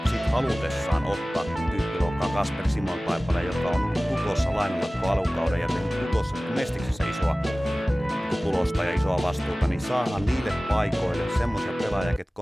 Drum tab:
CC |x---------------|----------------|----------------|----------------|
HH |--x-x-x-x-x-x-x-|x-x-x-x-x-x-x-x-|x-x-x-x-x-x-x-x-|x-x-x-x-x-x-x-x-|
SD |----o-------o---|----o-------o---|----o-------o---|----o-------o---|
BD |o-o-----o------o|o-o-----o-----o-|--o-----o------o|o-o-----o------o|

CC |----------------|----------------|----------------|
HH |x-x-x-x-x-x-x-x-|x-x-x-x-x-x-x-x-|x-x-x-x-x-x-x-x-|
SD |----o-------o---|----o-------o---|----o-------o---|
BD |o-o-----o------o|o-o-----o-----o-|--o-----o------o|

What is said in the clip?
sitten halutessaan ottaa tyyppiluokkaa Kasper Simon Taipale, joka on ollut tutossa lainalla koko alukauden ja tehnyt tutossa kun Mestiksessä isoa niin kuin tulosta ja isoa vastuuta, niin saahan niille paikoille semmoisia pelaajia, jotka